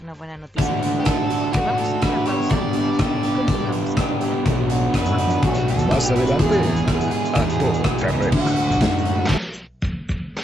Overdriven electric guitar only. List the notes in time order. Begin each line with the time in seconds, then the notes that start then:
0.57 D3 A3 D4 F#4
0.80 A3 D4 F#4
1.05 D3 A3 D4 F#4
1.29 A3 D4 F#4
1.53 D3 A3 D4 F#4
2.01 D3 A3 D4 F#4
2.25 G2 D3 G3 B3 D4 G4
2.50 G2 D3 G3 B3 D4 G4
2.74 G3 B3 D4 G4
2.99 G3 B3 D4 G4
3.23 G3 B3 D4 G4
3.47 G2 D3 G3 B3 D4 G4
3.97 G3 B3 D4 G4
4.22 G3 B3 D4 G4
4.45 B2 F#3 B3 D4 F#4
4.69 B3 D4 F#4
4.92 F#3 B3 D4 F#4
5.17 B3 D4 F#4
5.41 B2 F#3 B3 D4 F#4
5.90 F#3 B3 D4 F#4
6.14 B3 D4 F#4
6.39 E2 B2 E3 G#3 B3 G#4
6.64 E3 G#3 B3 G#4
6.86 E3 G#3 B3 G#4
7.11 E3 G#3 B3 G#4
7.35 E2 B2 E3 G#3 B3 G#4
7.83 E3 G#3 B3 G#4
8.08 E3 G#3 B3 G#4
8.33 D3
8.82 F#3
9.05 A3
9.30 D4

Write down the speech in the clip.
una buena noticia en el mundo del deporte. Vamos a ir a una pausa y continuamos a todo terreno. Más adelante en A Todo Terreno.